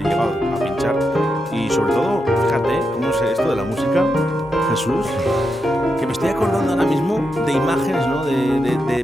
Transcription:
grand piano
0.05 F3 G#4 F5
0.23 G4
0.42 C3 F4
0.60 G4 D#5
0.78 C#3 G#4 C#5
0.96 A#4
1.15 D#3 G#4 C5
1.52 C#3
1.69 G4 A#4
1.88 C3 F4 G#4
2.08 G#4
2.27 A#2 G4 A#4
2.64 G#4 C5
3.02 A#4 C#5
3.38 C3 G4 D#5
3.77 C#3 C#5
3.96 C5
4.14 D#3 A#4
4.52 E3 A#4 C5
4.89 C3 G#4
5.07 C#5
5.26 A#2 G4 C5
5.63 C#3 F4 A#4
5.83 E4
6.02 C3 C4
6.21 E4 G#4
6.41 A#2 F4 G4
6.60 C#4
6.79 F3 D#4 G#4
7.17 D#3
7.36 F4 A#4
7.54 C#3 G4 C5
7.74 G#4
7.93 C3 A#4 F5
8.31 C#3
8.49 G#4
8.68 D#3 G4
8.87 F4

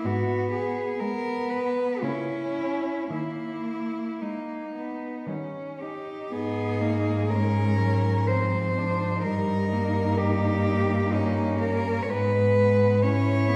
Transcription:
cello
0.05 G#2 B3 F#4
0.52 G#4
1.00 G#3 B3 A#4
1.50 B4
2.02 C#3 A#3 C#4 E4
3.10 D#3 A#3 E4
4.21 G#3 A#3 D#4
4.76 B3
5.27 D#3 G3 C#4
5.81 D#4 G4
6.32 G#2 B3 D#4 G#4
6.81 A#3
7.31 G#3 C#4 A#4
7.79 F#3
8.28 F3 C4 C5
8.78 D4
9.23 G2 G3 D#4 A#4
9.73 A#3
10.18 G4
11.13 C#4 D#4
11.60 A#4
12.03 C#5
12.10 G#2 G#3 B3 B4
13.03 C#4 E4 C#5
13.49 B3

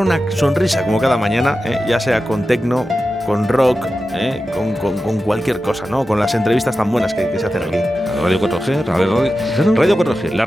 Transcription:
nylon-string guitar
0.06 G2 A#4
0.38 D5
0.73 E3 D4 E5
1.06 F5
1.40 G#2 F#5
1.74 E5
2.12 E3 D4 G#4
2.89 A2 F5
3.67 G3 C#4 E5
3.75 F5
3.84 E5
3.92 F5
4.01 E5
4.11 F5
4.19 E5
4.47 D3 D5
5.33 F3 D4 A4
6.22 D3 F5
6.51 A3
6.76 D4
7.00 A3 E5
7.17 D5
7.25 D4
7.35 A#4
7.49 A3
7.54 C5
7.72 F3 D5
7.97 A3
8.20 D4
8.25 A4
8.44 A3 F4
8.68 D4
8.93 A3
8.98 A#4
9.15 A#2 D5
9.40 A3
9.62 A4
9.86 F4 C5
10.09 A3
10.31 F4

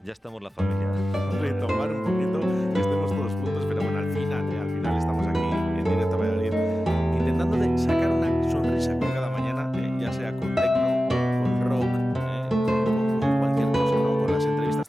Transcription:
nylon-string guitar
0.59 G2
0.97 G3
1.14 D5
1.32 G3 B3
1.69 A2 C5
2.06 F#3
2.41 F#3 C4
2.75 G2 B4
3.11 G3
3.46 D3
3.80 G3 G4
4.15 D3
4.51 G3
4.84 E2
5.19 G3
5.35 B4
5.51 G3 E4
5.85 F#2 A4
6.18 A3
6.51 A3 D#4
6.86 E2 G4
7.20 B3
7.53 B2
7.89 B3 E4
8.25 B2
8.64 B3
9.01 C3 C5
9.38 C4
9.74 G3
10.06 C4
10.42 G3
10.57 E5
10.75 C4
11.10 B2 D5
11.45 G3
11.81 G3 G4
12.15 C3
12.51 A3
12.68 C5
12.86 A3 G4
13.22 C#3
13.57 A3
13.74 B4
13.92 A3 G4
14.28 D3 A4
14.66 A3

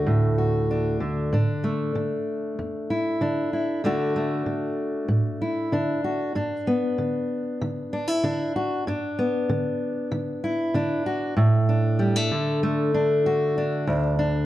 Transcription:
steel-string acoustic guitar
Already playing: D2 D3 A3 D4 F#4
0.06 A2
0.38 F#4
0.71 D4
1.00 D3
1.33 A2 D4
1.64 A3
1.95 D3
2.59 E2
2.90 E4
3.21 D3 D4
3.53 E4
3.84 D2 D3 A3 D4 F#4
4.16 A3
4.46 D3
5.08 A2
5.42 E4
5.72 D3 D4
6.04 F#4
6.35 G2 D4
6.67 B3
6.98 D3
7.61 D3
7.93 D4
8.08 E4
8.24 D3 D4
8.56 F#4
8.87 G2 D4
9.19 B3
9.49 D3
10.12 D3
10.44 E4
10.74 D3 D4
11.06 F#4
11.37 A2
11.69 D4
11.99 G3
12.16 A3
12.31 D3
12.63 A3
12.94 D4
13.26 F#4
13.58 D4
13.87 D2
14.19 D4

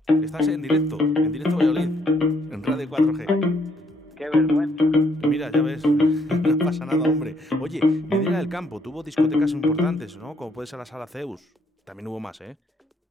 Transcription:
clean electric guitar
0.09 D#3
0.39 D3
0.70 D#3
1.00 D3
1.16 D#3
1.45 F3
1.61 D#3
1.77 F3
2.07 D#3
2.21 D#3
2.67 C3
2.98 D#3
3.29 G3
3.43 F3
4.34 D#3
4.50 D3
4.80 D#3
4.94 D#3
5.24 D3
5.54 D#3
5.84 D3
6.00 D#3
6.31 F3
6.45 D#3
6.61 F3
6.92 D#3
7.05 D#3
7.52 C3
7.82 D#3
8.12 G3
8.27 F3
9.18 D#3
9.34 D3
9.64 D#3
9.79 F3

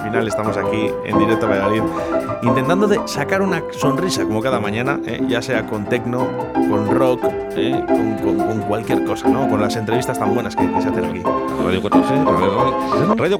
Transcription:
honky-tonk piano
Already playing: F5 D6 F6
0.14 G3 B3 G4
0.30 E5 E6
0.46 G1 G2 D5 D6
0.63 B4 B5
0.81 G3 B3 G4
1.13 E2 E3 C5 C6
1.29 G5 G6
1.46 G3 C4 G4 E5 E6
1.62 C5 C6
1.79 E2 E3
1.96 D5 D6
2.12 G3 C4 G4 E5 E6
2.29 D5 D6
2.46 F1 F2 C5 A5 C6
2.80 A3 C4 F4
2.97 D5 B5 D6
3.14 G1 G2
3.47 G3 B3 F4 B4 B5
3.81 C2 C3 C5 G5 C6
4.17 G3 C4 E4
4.51 G1 G2
4.84 G3 C4 E4
5.18 C2 C3
5.53 B1 B2
5.86 A1 A2
6.20 B1 B2 B4 B5
6.39 A4 A5
6.55 C3 E4 G4 G5
6.72 B4 B5
6.88 G3 C4 E4 A4 A5
7.22 G2 G4 E5 G5
7.56 G3 C4 E4
7.72 F4 F5
7.88 C3 E4 G4 E5 G5
8.22 G3 C4 E4
8.39 F4 F5
8.56 G2
8.90 G3 C4 E4 G4 G5
9.24 F2 A3 G4 G5
9.41 F4 F5
9.58 A3 C4 F4
9.91 C2 A4 F5 A5
10.25 A3 C4 F4 G4 G5
10.57 F2 A3 A4 A5
10.75 A4 A5
10.91 A3 C4 F4
11.25 C2 C5 A5 C6
11.59 A3 C4 F4
11.92 F2 G#3 D5 G#5 D6
12.26 G#3 C4 F4 C5 C6
12.42 B4 B5
12.58 C2 C5 G#5 C6
12.92 G#3 C4 F4 D5 D6
13.09 C6

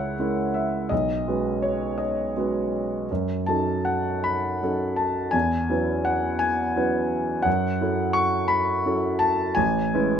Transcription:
grand piano
Already playing: C#2 G#3 C#4 E4 A#4 C#5 E5 F#5
0.19 G#3 C#4 E4 A#4
0.54 E5
0.89 B1 D#5
1.28 G#3 C#4 F#4 B4
1.62 C#5
1.98 D#5
2.37 G#3 C#4 F#4 B4
3.11 F#2
3.46 F#3 C#4 D#4 A4 A5
3.85 F#5
4.24 B5
4.63 F#3 C#4 D#4 A4
4.96 A5
5.31 E2 G#5
5.69 F#3 C#4 E4 B4
6.05 F#5
6.39 G#5
6.76 F#3 C#4 E4 B4
7.42 F#2 F#5
7.81 F#3 C#4 E4 A4
8.13 C#6
8.48 B5
8.86 F#3 C#4 E4 A4
9.19 A5
9.55 A1 G#5
9.94 G#3 C#4 E4 B4

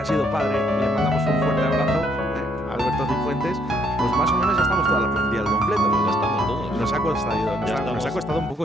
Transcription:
grand piano
Already playing: C#2 G#3 C#4 G#4 C#5 E5
0.09 G#2 C#5
0.24 D5
0.40 G#3 C#4 G#4 E5
0.54 C#5
0.68 G#3 C#4 G#4 D5
0.82 E5
0.98 D#2 F#5
1.12 E5
1.26 G#3 C4 G#4 D#5
1.42 C#5
1.57 C5
1.72 D#5
1.88 C#2 E5
2.03 B4
2.18 G#3 E4 G#4 C#5
2.79 D2 A5
2.93 G#5
3.09 B3 D4 F#4 B5
3.41 B5
3.70 B1 G#5
3.84 A5
3.99 B3 D4 F#4 B5
4.13 C#6
4.28 D6
4.43 E6
4.58 C#2 F6
4.72 C#6
4.85 G#3 C#4 F4 F6
5.16 F6
5.46 G#2 C#6
5.62 D6
5.76 G#3 C#4 F4 C#6
5.93 B5
6.08 G#3 C#4 F4 A5
6.23 G#5
6.39 B1 B5
6.69 G#3 C#4 F4
6.83 C#6
6.98 B5
7.15 G#5
7.31 A1 A5
7.47 E5
7.62 A3 C#4 F#4 F#5
7.78 G#5
7.94 F#5
8.30 C#2 F#5

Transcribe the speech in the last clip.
ha sido padre y le mandamos un fuerte abrazo ¿eh? a Alberto Cifuentes. Pues más o menos ya estamos toda la plantilla al completo. Pues ya estamos todos. Nos ha costado, nos ha, estamos. nos ha costado un poco